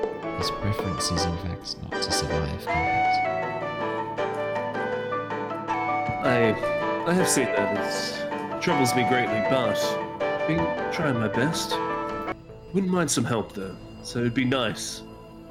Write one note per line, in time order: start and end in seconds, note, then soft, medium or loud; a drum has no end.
0.00 0.17 D2 medium
0.00 0.16 A3 medium
0.00 0.16 A4 medium
0.00 0.19 A4 medium
0.00 0.17 D5 medium
0.00 0.19 A5 medium
0.00 high bongo medium
0.00 high conga medium
0.00 low timbale medium
0.22 0.75 A1 medium
0.22 0.38 E3 medium
0.22 0.38 E4 medium
0.22 0.75 C#5 loud
0.22 0.39 E5 medium
0.22 0.75 C#6 medium
0.22 high timbale medium
0.41 0.57 A3 medium
0.41 0.57 A4 medium
0.41 0.58 D5 medium
0.41 high bongo medium
0.41 high conga soft
0.41 low conga medium
0.41 high timbale loud
0.41 claves medium
0.61 0.92 A3 medium
0.61 0.92 A4 medium
0.61 0.92 D5 medium
0.61 high conga soft
0.78 1.14 G1 medium
0.78 0.98 D5 loud
0.78 0.97 D6 medium
0.78 high bongo medium
0.78 low bongo medium
0.78 high conga medium
0.78 high timbale medium
0.78 low timbale medium
0.98 1.13 D3 medium
0.98 1.14 D4 medium
0.98 1.14 D5 medium
0.98 1.17 D5 loud
0.98 1.16 D6 medium
0.98 high conga soft
0.98 high timbale medium
0.98 claves medium
1.15 1.30 G1 loud
1.15 1.29 D4 medium
1.15 1.29 G4 medium
1.15 1.29 B4 medium
1.15 1.27 B4 medium
1.15 1.27 D5 medium
1.15 1.26 G5 medium
1.15 low bongo medium
1.15 high conga medium
1.15 high timbale medium
1.15 claves loud
1.91 2.06 G1 loud
1.91 2.05 D4 medium
1.91 2.05 G4 medium
1.91 2.02 B4 medium
1.91 2.05 B4 medium
1.91 2.02 D5 loud
1.91 2.01 G5 loud
1.91 low bongo medium
1.91 high conga loud
1.91 high timbale loud
1.91 claves loud
2.10 2.24 G1 medium
2.10 2.23 D4 medium
2.10 2.23 G4 loud
2.10 2.20 B4 medium
2.10 2.23 B4 loud
2.10 2.20 D5 medium
2.10 2.20 G5 loud
2.10 low bongo loud
2.10 high conga loud
2.10 high timbale loud
2.10 claves medium
2.29 2.43 G1 medium
2.29 2.42 D4 medium
2.29 2.42 G4 medium
2.29 2.38 B4 medium
2.29 2.42 B4 medium
2.29 2.39 D5 medium
2.29 2.39 G5 medium
2.29 low bongo medium
2.29 high conga loud
2.29 high timbale loud
2.29 claves loud
2.67 2.99 E3 loud
2.67 3.27 F#5 loud
2.67 cowbell loud
2.67 high conga soft
2.67 low agogo loud
2.67 claves medium
2.87 3.17 D4 medium
2.87 3.17 D5 medium
2.87 3.18 D6 medium
2.87 high conga soft
3.05 cowbell medium
3.05 high conga medium
3.05 low timbale medium
3.05 low agogo medium
3.23 3.76 A1 loud
3.23 3.56 F#3 medium
3.23 3.55 E4 medium
3.23 3.55 E5 medium
3.23 3.62 E5 loud
3.23 3.55 E6 medium
3.23 cowbell medium
3.42 cowbell loud
3.42 high conga soft
3.42 low conga medium
3.42 low agogo loud
3.42 claves medium
3.61 3.77 D4 medium
3.61 3.77 D5 medium
3.61 3.97 D5 loud
3.61 3.77 D6 medium
3.61 high conga soft
3.61 low conga medium
3.61 low agogo medium
3.79 4.68 G1 medium
3.79 4.01 E3 medium
3.79 4.12 A3 medium
3.79 4.12 A4 medium
3.79 4.12 A5 medium
3.79 cowbell medium
3.79 high conga medium
3.79 low timbale medium
3.98 high conga soft
3.98 low agogo loud
3.98 claves medium
4.17 4.49 D3 medium
4.17 4.49 G3 medium
4.17 4.49 G4 medium
4.17 4.24 D5 loud
4.17 4.50 G5 medium
4.17 cowbell loud
4.17 high conga soft
4.17 low agogo medium
4.37 4.72 D5 medium
4.37 high conga soft
4.55 4.71 B3 medium
4.55 4.71 B4 medium
4.55 4.71 B5 medium
4.55 cowbell medium
4.55 high conga loud
4.55 low timbale medium
4.55 low agogo loud
4.55 claves medium
4.74 5.27 D2 loud
4.74 5.06 D3 medium
4.74 5.05 G4 medium
4.74 5.46 B4 loud
4.74 5.05 G5 medium
4.74 5.05 G6 medium
4.74 cowbell medium
4.74 high conga loud
4.92 cowbell loud
4.92 high conga soft
4.92 low agogo medium
5.11 5.42 D4 medium
5.11 5.43 D5 medium
5.11 5.43 D6 medium
5.30 6.19 D2 medium
5.30 5.50 D3 medium
5.30 cowbell medium
5.30 high conga medium
5.30 low timbale medium
5.30 low agogo loud
5.30 claves medium
5.49 5.81 E4 medium
5.49 5.81 E5 medium
5.49 5.81 E6 medium
5.49 cowbell medium
5.49 low agogo medium
5.68 6.00 E3 loud
5.68 5.75 A5 loud
5.68 cowbell loud
5.68 high conga soft
5.68 low agogo loud
5.68 claves medium
5.74 6.21 F#5 loud
5.88 6.18 D4 medium
5.88 6.18 D5 medium
5.88 6.19 D6 medium
5.88 high conga soft
6.06 cowbell medium
6.06 high conga medium
6.06 low timbale medium
6.06 low agogo medium
6.24 6.77 A1 loud
6.24 6.56 F#3 medium
6.24 6.55 E4 medium
6.24 6.59 E5 loud
6.24 6.56 E5 medium
6.24 6.56 E6 medium
6.24 cowbell medium
6.43 cowbell loud
6.43 high conga soft
6.43 low conga medium
6.43 low agogo loud
6.43 claves medium
6.62 6.78 D4 medium
6.62 6.97 D5 loud
6.62 6.78 D5 medium
6.62 6.78 D6 medium
6.62 high conga soft
6.62 low conga medium
6.62 low agogo medium
6.80 7.69 G1 medium
6.80 7.01 E3 medium
6.80 7.12 A3 medium
6.80 7.12 A4 medium
6.80 7.13 A5 medium
6.80 cowbell medium
6.80 high conga medium
6.80 low timbale medium
7.00 high conga soft
7.00 low agogo loud
7.00 claves medium
7.19 7.51 D3 loud
7.19 7.50 G3 medium
7.19 7.50 G4 medium
7.19 7.37 B4 medium
7.19 7.50 G5 medium
7.19 cowbell loud
7.19 high conga soft
7.19 low agogo medium
7.38 7.78 E5 medium
7.38 high conga soft
7.56 7.72 B3 medium
7.56 7.72 B4 medium
7.56 7.72 B5 medium
7.56 cowbell medium
7.56 high conga loud
7.56 low timbale medium
7.56 low agogo loud
7.56 claves medium
7.75 8.27 D2 loud
7.75 8.08 D3 medium
7.75 8.06 G4 medium
7.75 8.24 D5 medium
7.75 8.07 G5 medium
7.75 8.07 G6 medium
7.75 cowbell medium
7.75 high conga loud
7.94 cowbell loud
7.94 high conga soft
7.94 low agogo medium
8.13 8.44 D4 medium
8.13 8.45 D5 medium
8.13 8.45 D6 medium
8.13 high conga soft
8.31 9.20 D2 medium
8.31 8.51 D3 medium
8.31 cowbell medium
8.31 high conga medium
8.31 low timbale medium
8.31 low agogo loud
8.31 claves medium
8.50 8.82 E4 medium
8.50 8.82 E5 medium
8.50 8.82 E6 medium
8.50 cowbell medium
8.50 low agogo medium
8.69 9.01 E3 loud
8.69 9.23 F#5 loud
8.69 cowbell loud
8.69 high conga soft
8.69 low agogo loud
8.69 claves medium
8.88 9.19 D4 medium
8.88 9.19 D5 medium
8.88 9.19 D6 medium
8.88 high conga soft
9.06 cowbell medium
9.06 high conga medium
9.06 low timbale medium
9.06 low agogo medium
9.26 9.78 A1 loud
9.26 9.58 F#3 medium
9.26 9.57 E4 medium
9.26 9.57 E5 medium
9.26 9.62 E5 loud
9.26 9.57 E6 medium
9.26 cowbell medium
9.44 cowbell loud
9.44 high conga soft
9.44 low conga medium
9.44 low agogo loud
9.44 claves medium
9.64 9.79 D4 medium
9.64 9.99 D5 loud
9.64 9.79 D5 medium
9.64 9.79 D6 medium
9.64 high conga soft
9.64 low conga medium
9.64 low agogo medium
9.82 10.71 G1 medium
9.82 10.03 E3 medium
9.82 10.13 A3 medium
9.82 10.13 A4 medium
9.82 10.13 A5 medium
9.82 cowbell medium
9.82 high conga medium
9.82 low timbale medium
10.01 high conga soft
10.01 low agogo loud
10.01 claves medium
10.20 10.52 D3 medium
10.20 10.51 G3 medium
10.20 10.52 G4 medium
10.20 10.38 D5 loud
10.20 10.52 G5 medium
10.20 cowbell loud
10.20 high conga soft
10.20 low agogo medium
10.39 10.77 D5 medium
10.39 high conga soft
10.58 10.74 B3 medium
10.58 10.74 B4 medium
10.58 10.74 B5 medium
10.58 cowbell medium
10.58 high conga loud
10.58 low timbale medium
10.58 low agogo loud
10.58 claves medium
10.76 11.29 D2 loud
10.76 11.09 D3 medium
10.76 11.08 G4 medium
10.76 10.83 D5 loud
10.76 11.08 G5 medium
10.76 11.08 G6 medium
10.76 cowbell medium
10.76 high conga medium
10.82 11.52 B4 loud
10.95 cowbell loud
10.95 high conga soft
10.95 low agogo medium
11.15 11.46 D4 medium
11.15 11.46 D5 medium
11.15 11.46 D6 medium
11.15 high conga soft
11.33 12.22 D2 medium
11.33 11.53 D3 medium
11.33 cowbell medium
11.33 high conga medium
11.33 low timbale medium
11.33 low agogo loud
11.33 claves medium
11.52 11.83 E4 medium
11.52 11.84 E5 medium
11.52 11.84 E6 medium
11.52 cowbell medium
11.52 high conga medium
11.52 low agogo medium
11.71 12.03 E3 loud
11.71 12.29 A4 medium
11.71 cowbell loud
11.71 high conga soft
11.71 low agogo loud
11.71 claves medium
11.89 12.21 D4 medium
11.89 12.21 D5 medium
11.89 12.21 D6 medium
11.89 high conga soft
12.09 cowbell medium
12.09 high conga medium
12.09 low timbale medium
12.09 low agogo medium
12.27 12.32 A1 loud
12.27 12.32 F#3 medium
12.27 12.32 E4 medium
12.27 12.32 E5 medium
12.27 12.32 F#5 loud
12.27 12.32 E6 medium
12.27 cowbell medium